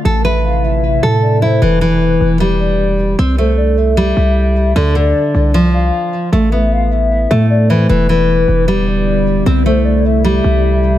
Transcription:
<<
  \new Staff \with { instrumentName = "Soft synth lead" } { \time 4/4 \key e \phrygian \tempo 4 = 153 r8 e''8 f''8 e''4. d''8 c''8 | b'2~ b'8 d''4. | r8 c''8 d''8 e''2~ e''8 | d''2~ d''8 f''4. |
r8 e''8 f''8 e''4. d''8 c''8 | b'2~ b'8 d''4. | r8 c''8 d''8 e''2~ e''8 | }
  \new Staff \with { instrumentName = "Nylon-string guitar" } { \clef bass \time 4/4 \key e \phrygian a'8 b'2 a'4 e'8 | e8 e4. g2 | c'8 a4. g2 | d8 d4. f2 |
a8 b2 a4 e8 | e8 e4. g2 | c'8 a4. g2 | }
  \new Staff \with { instrumentName = "Ambient pad" } { \clef bass \time 4/4 \key e \phrygian << { e'1 | r1 | r1 | r1 |
r1 | e'1~ | e'1 | } \\ { <c e a>1 | r1 | r1 | r1 |
r1 | <d g b>1 | <c e>1 | } >> }
  \new Staff \with { instrumentName = "808-style bass" } { \clef bass \time 4/4 \key e \phrygian a,,2~ a,,8 a,4. | e,,4. e,,2~ e,,8 | c,2~ c,8 c,4. | d,4 r8 c,4. r4 |
a,,2~ a,,8 a,4. | e,,4. e,,2~ e,,8 | c,2~ c,8 c,4. | }
>>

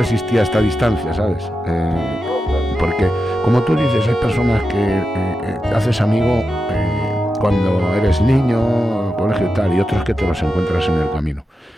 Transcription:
<<
  \new Staff \with { instrumentName = "Alto saxophone" } { \time 7/8 \key fis \mixolydian \tempo 4 = 113 fis'2. r8 | e'8 fis'8 fis'8 gis'8 ais'4. | cis''8 ais'8 gis'8 fis'8 e'4~ e'32 r16. | dis'8 e'32 dis'32 e'16 e'8 fis'8 gis'4 r8 |
b'8 gis'8 fis'8 e'8 dis'4~ dis'32 r16. | e'8 fis'8 fis'8 gis'8 ais'4. | }
  \new Staff \with { instrumentName = "Accordion" } { \time 7/8 \key fis \mixolydian cis'2. r8 | cis'8 dis'8 cis'8 e'8 fis'4. | ais'8 fis'8 cis'8 dis'8 cis'4~ cis'32 r16. | b8 cis'32 b32 cis'16 b8 dis'8 dis'4 r8 |
gis'8 e'8 dis'8 cis'8 b4~ b32 r16. | cis'8 dis'8 cis'8 e'8 fis'4. | }
  \new Staff \with { instrumentName = "Hammered dulcimer" } { \time 7/8 \key fis \mixolydian r8 <cis fis ais cis'>8 r8 <cis fis ais cis'>8 r8 <cis fis ais cis'>8 <cis fis ais cis'>8 | r8 <cis fis ais cis'>8 r8 <cis fis ais cis'>8 r8 <cis fis ais cis'>8 <cis fis ais cis'>8 | r8 <cis fis ais cis'>8 r8 <cis fis ais cis'>8 r8 <cis fis ais cis'>8 <cis fis ais cis'>8 | r8 <dis gis b dis'>8 r8 <dis gis b dis'>8 r8 <dis gis b dis'>8 <dis gis b dis'>8 |
r8 <dis gis b dis'>8 r8 <dis gis b dis'>8 r8 <dis gis b dis'>8 <dis gis b dis'>8 | r8 <fis ais cis' fis'>8 r8 <fis ais cis' fis'>8 r8 <fis ais cis' fis'>8 <fis ais cis' fis'>8 | }
  \new Staff \with { instrumentName = "Upright bass" } { \clef bass \time 7/8 \key fis \mixolydian fis,4 cis,4 fis,4. | fis,4 cis,4 fis,4. | fis,4 cis,4 fis,4. | gis,4 dis,4 gis,4. |
gis,4 dis,4 gis,4. | fis,4 cis,4 fis,4. | }
>>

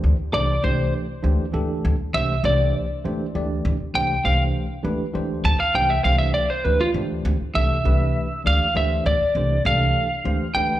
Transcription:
<<
  \new Staff \with { instrumentName = "Lead electric guitar" } { \time 6/8 \key d \dorian \tempo 4. = 67 r8 d''8 c''8 r4. | r8 e''8 d''8 r4. | r8 g''8 f''8 r4. | a''16 f''16 g''16 e''16 f''16 e''16 d''16 c''16 b'16 f'16 r8 |
r8 e''4. f''8 e''8 | d''4 f''4. g''8 | }
  \new Staff \with { instrumentName = "Tine electric piano" } { \time 6/8 \key d \dorian <e a d' g' c''>8 <e a d' g' c''>8 <e a d' g' d''>8 r8 <e a d' g' c''>8 <e a d' g' a'>8 | r8 <e a d' g' c''>8 <e a d' g' c''>8 r8 <e a d' g' c''>8 <e a d' g' d''>8 | r8 <e a d' g' c''>8 <e a d' g' c''>8 r8 <e a d' g' b'>8 <e a d' g' c''>8 | r8 <e a d' g' c''>8 <e a d' g' c''>8 r8 <e a d' g' c''>8 <e a d' g' c''>8 |
r8 <e a d' g' a'>8 <e a d' g' b'>8 r8 <e a d' g' d''>8 <e a d' g' c''>8 | r8 <e a d' g' c''>8 <e a d' g' a'>8 r8 <e a d' g' c''>8 <e a d' g' b'>8 | }
  \new Staff \with { instrumentName = "Upright bass" } { \clef bass \time 6/8 \key d \dorian d,16 r16 c,8 c,8 r8 d,16 r16 d,8 | d,16 r16 c,8 c,8 r8 d,16 r16 d,8 | d,16 r16 c,8 c,8 r8 d,16 r16 d,8 | d,16 r16 c,8 c,8 r8 d,16 r16 d,8 |
d,16 r16 c,8 c,8 r8 d,16 r16 d,8 | d,16 r16 c,8 c,8 r8 d,16 r16 d,8 | }
>>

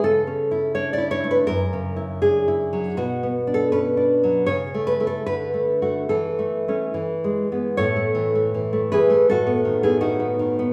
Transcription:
\new Staff \with { instrumentName = "Nylon-string guitar" } { \time 2/4 \key a \major \tempo 4 = 80 << { a'4 cis''16 d''16 cis''16 b'16 | ais'4 gis'4 | fis'8. a'16 b'4 | cis''8 b'16 a'16 b'4 |
a'4. r8 | <a' cis''>4. <gis' b'>8 | <fis' a'>8. <e' gis'>16 <dis' fis'>4 | } \\ { \tuplet 3/2 { cis8 cis'8 e'8 d'8 e'8 a8 } | \tuplet 3/2 { fis,8 cis8 e'8 d'8 e'8 fis8 } | \tuplet 3/2 { b,8 b8 d'8 cis'8 d'8 fis8 } | \tuplet 3/2 { cis8 a8 <a e'>8 d8 a8 <a fis'>8 } |
\tuplet 3/2 { e8 a8 <a cis'>8 e8 gis8 <gis b>8 } | a,16 a16 e16 a16 e16 a16 e16 a16 | a,16 b16 dis16 b16 dis16 b16 dis16 b16 | } >> }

